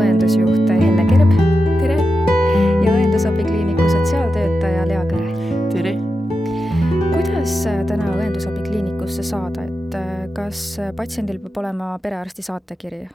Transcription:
steel-string acoustic guitar
Already playing: A2 A3 C#4 E4
0.19 C#4
0.47 C#4
0.78 G2 E4
1.08 F#2
1.37 E2 G4
1.66 E4
1.98 A4
2.27 B4
2.54 G3
2.86 A4
3.15 B3
3.45 E4
3.77 E2 B4
4.44 E4
5.13 A2
5.51 C#4
6.30 A4
6.71 E2
6.81 B3
6.91 F#4
7.01 G4
7.12 E5
8.00 G4
8.07 B4
8.13 E5

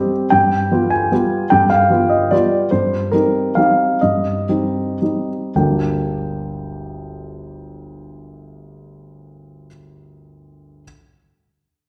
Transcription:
grand piano
Already playing: G3 C4 G4 D#5
0.30 G2 G5
0.71 G3 B3 F4
0.90 G#5
1.12 G3 B3 F4
1.50 G2 G5
1.70 F5
1.90 G3 B3 F4
2.09 D#5
2.31 G3 B3 F4 D5
2.71 G2 C5
3.11 G3 C4 D#4 A#4
3.55 G3 C4 D#4 F5
4.01 G2 D#5
4.49 G3 C4 D#4
5.02 G3 C4 D#4
5.56 G1 D2 G3 A#3 D4 G4 G5

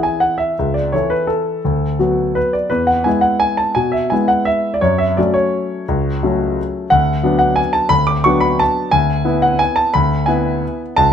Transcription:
grand piano
Already playing: E3 E4 G#4
0.03 G#5
0.20 F#5
0.38 E5
0.59 C#2
0.74 D5
0.92 E3 E4 A4 C#5
1.10 B4
1.27 A4
1.65 D2
1.99 F#3 B3 F#4
2.35 B4
2.53 D5
2.70 E2 B4
2.87 F#5
3.04 G#3 B3 E4 G#5
3.21 F#5
3.40 G#5
3.57 A5
3.75 B2 G#5
3.92 E5
4.10 G#3 B3 E4 G#5
4.28 F#5
4.45 E5
4.74 D5
4.81 F#2 C#5
4.98 E5
5.17 F#3 A3 C#4 D5
5.34 C#5
5.88 C#2
6.23 F#3 A3 C#4
6.90 D2 F#5
7.23 F#3 B3 D4
7.39 F#5
7.56 G#5
7.73 A5
7.89 D2 B5
8.07 D6
8.24 F#3 B3 D4 C#6
8.40 B5
8.59 A5
8.91 D2 G#5
9.25 B3 E4
9.42 F#5
9.59 G#5
9.76 A5
9.94 D2 B5
10.26 B3 E4 G#5
10.96 C#2 A5

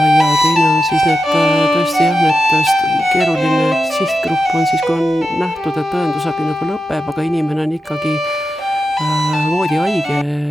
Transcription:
violin
Already playing: G5
0.20 B5
0.56 A5
0.91 G5
1.08 F#5
1.25 D4 D5
1.95 F#5
2.13 G5
2.29 A5
2.66 G5
3.01 F#5
3.20 E5
3.37 C4 C5
3.72 E5
3.92 D5
4.08 E5
4.27 G5
4.45 F#5
4.82 B4
5.21 A4
5.60 G4
7.87 D5
8.61 G5
8.97 B5
9.33 A5
9.69 G5
9.87 E5
10.04 D4 F#5

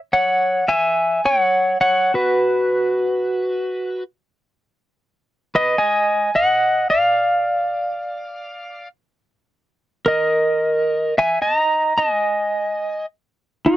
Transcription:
pedal steel guitar
0.13 C#5 F#5
0.68 E5 G#5
1.25 C#5 F#5
1.81 C#5 F#5
2.14 F#4 B4
5.55 B4 D#5
5.78 D#5 G#5
6.35 D#5 F#5
6.90 D5 F5
10.06 A#4 D#5
11.18 E5 G#5
11.42 D#5 A#5
11.98 D#5 G#5
13.66 D#4 F#4

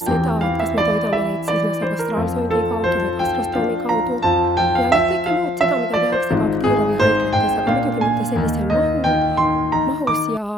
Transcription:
grand piano
Already playing: F3
0.06 E2 E3 C4 G4 G5
0.41 E3 F5
0.60 E5
0.78 E3 D5
1.13 E3 E5
1.48 E3 D5
1.82 E3 C5
1.99 A#4
2.16 F2 F3 C4 F4
2.50 F3 A4
2.84 F3 C5
3.19 F3 G5
3.54 F3 D4 F4 F5
3.89 F3 A#5
4.22 F2 F3 C4 F4 A5
4.57 F3 G5
4.75 F5
4.92 F3 E5
5.26 F3 F5
5.61 F3 E5
5.93 F3 D5
6.12 C5
6.30 G#1 G#2 C4 F4
6.64 G#2 G#4
7.00 G#2 C5
7.33 G#2 G5
7.67 A#2 A#3 D4 F5
8.01 A#2 G#5
8.35 D#2 D#3 A#3 D#4
8.70 D#3 D#5
9.04 D#3 G5
9.37 D#3 C6
9.72 D#3 A#5
10.07 D#3 D6

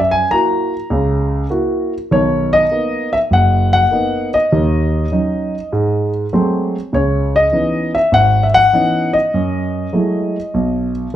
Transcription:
grand piano
Already playing: F#2
0.00 E5
0.11 G#5
0.31 A#3 E4 F#4 A#5
0.90 C#2 C#3
1.50 A#3 E4 F#4
2.11 B1 D#3 C#5
2.53 D#5
2.71 A#3 B3 D#4
3.13 E5
3.31 F#1 F#5
3.73 F#5
3.91 A#3 B3 D#4
4.34 D#5
4.52 D#2 D#3
5.12 F#3 C#4 D#4
5.73 G#2
6.33 F#3 G#3 A3 C4
6.93 C#2 C#3 C#5
7.36 D#5
7.52 E3 B3 C#4 D#4
7.95 E5
8.12 G#1 F#5
8.43 E5
8.54 F#5
8.73 E3 B3 C#4 D#4
9.13 D#5
9.34 F#2
9.93 F#3 G#3 A3 E4
10.54 B1

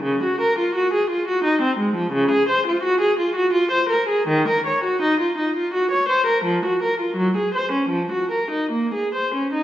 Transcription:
viola
0.03 C#3
0.23 F#4
0.41 A#4
0.59 F4
0.75 F#4
0.94 G#4
1.10 F4
1.28 F#4
1.44 D#4
1.62 C4
1.79 G#3
1.95 F3
2.13 C#3
2.31 G#4
2.49 C5
2.67 F4
2.83 F#4
3.01 G#4
3.19 F4
3.36 F#4
3.53 F4
3.71 C5
3.89 A#4
4.09 G#4
4.28 D#3
4.48 A#4
4.67 C#5
4.84 F#4
5.02 D#4
5.20 F4
5.38 D#4
5.56 F4
5.74 F#4
5.91 C#5
6.09 C5
6.27 A#4
6.45 F3
6.65 F#4
6.83 A#4
7.01 F4
7.17 F#3
7.37 G#4
7.55 C5
7.72 C#4
7.89 F3
8.12 F#4
8.31 A#4
8.51 D#4
8.71 A#3
8.94 G#4
9.15 C5
9.35 C#4
9.53 D#4

